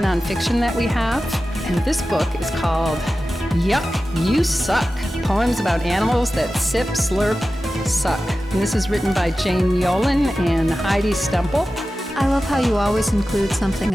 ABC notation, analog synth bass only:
X:1
M:4/4
L:1/16
Q:1/4=138
K:E
V:1 name="Analog synth bass" clef=bass
z2 E,,, E,, z2 B,,, E,,, z2 E,,, E,,, z2 E,,, E,,, | z2 E,,, E,, z2 B,,, E,,, z2 E,,, E,,, z2 E,,, E,,, | z2 E,,, E,, z2 B,,, E,,, z2 E,,, E,,, z2 E,,, E,,, | z2 A,,, A,, z2 E,, A,,, z2 A,,, A,,, z2 A,,, A,,, |
z2 A,,, A,, z2 E,, A,,, z2 A,,, A,,, z2 A,,, A,,, | z2 B,,, F,,, z2 F,,, B,,, z2 B,,, B,,, z2 B,,, B,,, | z2 B,,, F,,, z2 F,,, B,,, z2 B,,, B,,, z4 | z2 E,,, E,, z2 B,,, E,,, z2 E,,, E,,, z2 E,,, E,,, |]